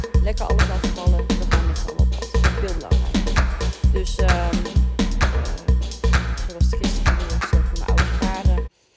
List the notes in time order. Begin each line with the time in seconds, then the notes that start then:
0.04 cross-stick, closed hi-hat
0.14 D#1, kick, cross-stick, closed hi-hat
0.27 closed hi-hat
0.37 closed hi-hat, open hi-hat
0.50 A#1, cross-stick, closed hi-hat
0.60 kick, snare, clap, closed hi-hat, open hi-hat
0.74 snare
0.83 D#1, cross-stick, snare, closed hi-hat, open hi-hat
0.96 snare, closed hi-hat
1.07 kick, closed hi-hat
1.19 cross-stick
1.30 D#1, cross-stick, snare, closed hi-hat, open hi-hat
1.42 closed hi-hat
1.52 kick, cross-stick, snare, clap, closed hi-hat
1.65 C#2
1.75 D#1, closed hi-hat, open hi-hat
1.88 cross-stick, closed hi-hat
1.99 kick, closed hi-hat
2.11 snare
2.22 cross-stick, closed hi-hat, open hi-hat
2.34 A#1, cross-stick, snare, open hi-hat
2.45 kick, snare, clap, closed hi-hat
2.58 cross-stick
2.68 D#1, closed hi-hat, open hi-hat
2.81 closed hi-hat
2.91 kick, cross-stick, snare, closed hi-hat, open hi-hat
3.04 D#1, snare
3.15 D#1, snare, open hi-hat
3.26 cross-stick, snare, closed hi-hat, open hi-hat
3.37 kick, snare, clap, closed hi-hat
3.50 closed hi-hat
3.61 A#1, cross-stick, snare, open hi-hat
3.73 snare, closed hi-hat
3.83 D#1, kick, closed hi-hat
3.96 cross-stick, closed hi-hat
4.07 closed hi-hat, open hi-hat
4.19 A#1, cross-stick, closed hi-hat
4.29 kick, cross-stick, snare, clap, closed hi-hat, open hi-hat
4.42 snare
4.53 D#1, snare, closed hi-hat, open hi-hat
4.65 cross-stick, snare, closed hi-hat
4.76 kick, closed hi-hat
4.99 D#1, cross-stick, snare, closed hi-hat, open hi-hat
5.11 closed hi-hat
5.22 kick, snare, clap, closed hi-hat
5.35 C#2, cross-stick
5.45 D#1, closed hi-hat, open hi-hat
5.58 closed hi-hat
5.68 kick, cross-stick, closed hi-hat
5.81 snare
5.91 closed hi-hat, open hi-hat
6.03 A#1, cross-stick, snare, open hi-hat
6.14 kick, snare, clap, closed hi-hat
6.37 D#1, closed hi-hat, open hi-hat
6.50 closed hi-hat
6.60 kick, closed hi-hat
6.73 D#1, cross-stick
6.84 D#1, snare, open hi-hat
6.96 snare, closed hi-hat
7.07 kick, clap, closed hi-hat
7.18 snare
7.30 A#1, closed hi-hat, open hi-hat
7.42 clap, closed hi-hat
7.53 D#1, kick, cross-stick, closed hi-hat
7.65 closed hi-hat
7.76 closed hi-hat, open hi-hat
7.88 A#1, cross-stick, closed hi-hat
7.99 kick, snare, clap, closed hi-hat, open hi-hat
8.12 snare
8.22 D#1, cross-stick, snare, closed hi-hat, open hi-hat
8.34 snare, closed hi-hat
8.45 kick, closed hi-hat
8.58 cross-stick